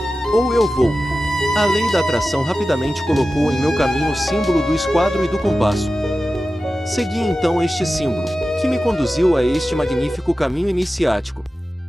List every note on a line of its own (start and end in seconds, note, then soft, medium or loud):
0.00 0.77 D2 soft
0.00 0.53 F#4 soft
0.00 0.24 G#4 soft
0.00 0.13 F#5 soft
0.00 0.26 A#5 medium
0.24 0.70 G#4 soft
0.24 0.82 C6 medium
0.53 0.81 F#4 soft
0.80 3.08 D2 soft
0.80 2.55 B5 medium
1.11 1.57 E4 soft
1.40 1.86 G#4 soft
1.68 2.14 E4 soft
1.95 2.42 D#5 soft
2.26 2.71 E4 soft
2.54 3.00 G#4 soft
2.54 3.09 A#5 medium
2.84 3.30 E4 soft
3.10 5.43 D2 soft
3.10 4.29 G#5 medium
3.41 3.88 B3 soft
3.70 4.18 G#4 soft
4.00 4.47 E4 soft
4.28 5.47 C#5 medium
4.28 4.76 D#5 soft
4.57 5.05 E4 soft
4.87 5.35 G#4 soft
5.14 5.46 E4 soft
5.44 7.76 G#2 soft
5.44 6.62 D#5 medium
5.74 6.22 F#4 soft
6.04 6.51 A#4 soft
6.34 6.81 F#4 soft
6.63 7.11 C#5 soft
6.63 7.82 F#5 medium
6.92 7.40 F#4 soft
7.21 7.69 A#4 soft
7.51 8.00 F#4 soft
7.81 8.30 D#3 soft
7.81 9.05 D#5 medium
8.11 8.60 F#4 soft
8.41 8.91 A#4 soft
8.72 9.24 F#4 soft
9.03 10.16 B4 medium
9.03 9.57 C#5 soft
9.36 9.94 F#4 soft
9.71 10.16 A#4 soft
10.07 10.16 F#4 soft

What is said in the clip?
Ou eu vou? A lei da atração rapidamente colocou em meu caminho o símbolo do esquadro e do compasso. Segui então este símbolo, que me conduziu a este magnífico caminho iniciático.